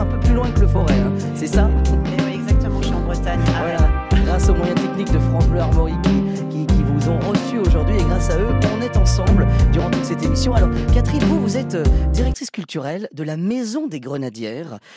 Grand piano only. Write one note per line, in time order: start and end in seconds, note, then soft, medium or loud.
0.00 0.17 D3 medium
0.00 0.18 F3 medium
0.00 0.18 A#3 loud
0.24 0.84 D3 medium
0.24 0.85 F3 medium
0.24 0.85 A#3 loud
0.87 1.18 D3 medium
0.87 1.18 F3 medium
0.87 1.19 A#3 medium
1.20 1.51 D3 medium
1.20 1.51 F3 medium
1.20 1.52 A#3 medium
1.52 1.83 D#3 loud
1.52 1.83 G3 medium
1.52 1.84 C4 loud
1.85 2.75 D#3 medium
1.85 2.76 G3 medium
1.85 2.77 C4 loud
2.80 3.71 D#3 medium
2.80 3.72 G3 medium
2.80 3.73 C4 loud
4.11 4.41 D#3 loud
4.11 4.42 G3 medium
4.11 4.42 C4 loud
4.42 5.33 D#3 medium
4.42 5.33 G3 medium
4.42 5.34 C4 loud
5.39 6.00 D#3 medium
5.39 6.00 G3 medium
5.39 6.01 C4 loud
6.03 6.34 D#3 medium
6.03 6.34 G3 medium
6.03 6.35 C4 medium
6.37 6.67 D#3 medium
6.37 6.67 G3 medium
6.37 6.68 C4 medium
6.68 6.98 D3 loud
6.68 6.99 F3 loud
6.68 7.00 A#3 loud
7.00 7.91 D3 medium
7.00 7.91 F3 medium
7.00 7.92 A#3 loud
7.97 8.88 D3 loud
7.97 8.89 F3 medium
7.97 8.89 A#3 loud
9.25 9.56 D3 loud
9.25 9.57 F3 medium
9.25 9.58 A#3 loud
9.59 10.49 D3 medium
9.59 10.50 F3 medium
9.59 10.50 A#3 loud
10.56 11.16 D3 medium
10.56 11.17 F3 medium
10.56 11.17 A#3 loud
11.19 11.50 D3 medium
11.19 11.51 F3 medium
11.19 11.51 A#3 medium
11.52 11.83 D3 medium
11.52 11.83 F3 medium
11.52 11.84 A#3 medium
11.84 12.15 D#3 medium
11.84 12.15 G3 medium
11.84 12.16 C4 loud
12.17 12.34 D#3 medium
12.17 12.34 G3 medium
12.17 12.34 C4 medium